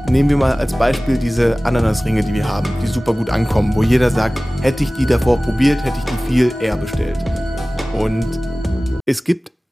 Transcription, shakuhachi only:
0.00 F#5
0.51 E5 F#5
0.72 D#5
1.36 E5
1.80 F#5 G5
2.65 D#5
3.07 E5
3.29 F#5
5.21 G5
6.07 F#5
6.24 F#5
6.29 E5
6.50 D#5
6.71 E5
8.43 E5

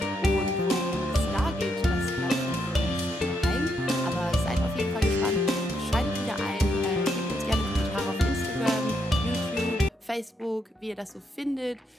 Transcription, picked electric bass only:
0.02 G2
0.25 G2
0.59 F3
0.94 D2
1.26 G2
1.61 G2
1.84 F2
2.18 C3
2.52 A1
2.87 F2
3.21 F2
3.44 F2
3.78 C3
4.12 A1
4.46 F2
4.80 F2
5.02 G2
5.36 F3
5.70 D2
6.04 G2
6.38 G2
6.61 G2
6.96 F3
7.30 D2
7.65 G2
7.99 G2
8.21 F2
8.55 C3
8.90 A1
9.24 F2
9.58 F2
9.80 D#2

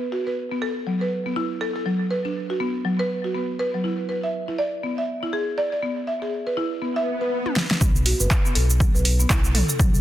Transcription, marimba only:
0.12 F#4
0.27 B4
0.52 B3
0.62 A4
0.87 F#3
1.01 B4
1.26 B3
1.36 E4
1.61 A4
1.76 A4
1.86 F#3
2.11 B4
2.25 D4
2.50 F#4
2.60 B3
2.85 F#3
2.99 B4
3.24 F#4
3.35 B3
3.59 B4
3.74 F#3
3.84 E4
4.09 B4
4.23 E5
4.48 E4
4.58 D5
4.83 B3
4.98 E5
5.23 E4
5.33 G#4
5.58 D5
5.72 D5
5.83 B3
6.07 E5
6.22 G#4
6.47 B4
6.57 E4
6.82 B3
6.96 E5
7.21 B4
7.81 B3
8.06 F#4
8.20 B4
8.45 B3
8.55 A4
8.80 F#3
8.95 B4
9.20 B3
9.30 E4
9.55 A4
9.69 A4
9.79 F#3

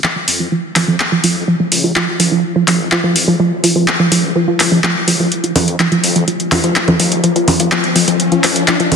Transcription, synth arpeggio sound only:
0.04 F3
0.16 F3
0.40 F3
0.52 F3
0.76 F3
0.88 F3
1.12 F3
1.24 F3
1.48 F3
1.60 F3
1.84 F3
1.96 F3
2.20 F3
2.32 F3
2.56 F3
2.68 F3
2.92 F3
3.04 F3
3.28 F3
3.40 F3
3.64 F3
3.76 F3
4.00 F3
4.12 F3
4.36 F3
4.48 F3
4.72 F3
4.84 F3
5.08 F3
5.20 F3
5.44 F3
5.55 F3
5.79 F3
5.92 F3
6.16 F3
6.28 F3
6.52 F3
6.64 F3
6.88 F3
7.00 F3
7.24 F3
7.36 F3
7.60 F3
7.72 F3
7.96 F3
8.08 F3
8.32 F3
8.44 F3
8.68 F3
8.80 F3

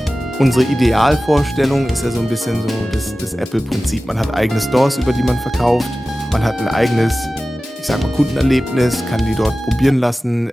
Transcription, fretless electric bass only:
0.07 F1
0.45 F1
0.58 F2
0.98 F1
1.37 A#1
1.63 G#1
1.89 F#1
2.14 F#1
2.54 F#2
2.66 muted fretless electric bass stroke
2.80 F#2
3.06 G#2
3.19 F#2
3.32 F2
3.58 C#2
3.71 F#2
3.85 D#2
4.10 C2
4.23 C#2
4.62 C#2
4.75 C#3
5.15 C#2
5.54 F2
5.81 C#2
6.06 D2
6.32 D#2
6.71 D#2
6.97 D#3
7.24 D#2
7.36 D#2
7.88 G#1
8.02 F#1
8.15 D#1
8.28 E1
8.40 F1
8.81 F1
8.93 F2
9.33 F1
9.71 A#1

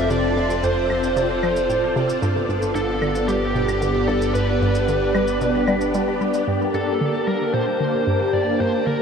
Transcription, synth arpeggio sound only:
0.10 C3
0.37 F2
0.63 F2
0.90 F2
1.16 C3
1.43 F3
1.69 A2
1.96 C3
2.22 G2
2.49 G2
2.75 G2
3.02 D3
3.28 G3
3.55 B2
3.82 D3
4.08 G2
4.35 G2
4.62 G2
4.88 D3
5.15 G3
5.41 B2
5.68 G3
5.95 G3
6.21 G3
6.48 G2
6.74 G2
7.01 D3
7.27 G3
7.54 A#2
7.80 D3
8.07 G2
8.33 G2
8.60 G2
8.87 D3

